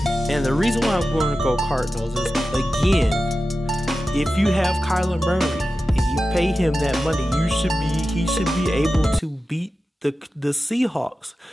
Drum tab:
CC |x-----------------------------------------------------------------------------------------------|------------------------------------------------------------------------------------------------|------------------------------------------------------------------------------------------------|------------------------------------------------------------------------------------------------|
HH |x-----------x-----------x-----------x--x--x--x--x-----------x-----------x-----------------------|x-----------x--x--x--x--x-----------x-----------x-----------x-----------x-----------x-----------|x-----------x-----------x-----------x--x--x--x--x-----------x-----------x-----------------------|x-----------x---x---x---x-----------x-----------x-----------x-----------x-----------o-----------|
CP |------------------------------------------------x-----------------------------------------------|------------------------------------------------x-----------------------------------------------|------------------------------------------------x-----------------------------------------------|------------------------------------------------x-----------------------------------------------|
SD |------------------------------------------------o-----------------------------------------------|------------------------------------------r-----o-----------------------------------------------|------------------------------------------------o-----------------------------------------------|------------------------------------------------o-----------------------------------------------|
BD |------------------------------------------------------------------------------------------------|------------------------------------------------------------------------------o-----o-----o-----|------------------------------------------------------------------------------------------------|------------------------------------------------------------------------------o-----o-----------|

CC |------------------------------------------------------------------------------------------------|------------------------------------------------------------------------------------------------|
HH |x-----------x-----------x-----------x--x--x--x--x-----------x-----------x-----------------------|x-----------x--x--x--x--x-----------x-----------x-----------x-----------x-----------x-----------|
CP |------------------------------------------------x-----------------------------------------------|------------------------------------------------x-----------------------------------------------|
SD |------------------------------------------------o-----------------------------------------------|------------------------------------------r-----o-----------------------------------------------|
BD |------------------------------------------------------------------------------------------------|------------------------------------------------------------------------------o-----o-----o-----|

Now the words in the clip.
And the reason why I'm going to go Cardinals is again, if you have Kyler Murray and you pay him that money, you should be he should be able to beat the the Seahawks.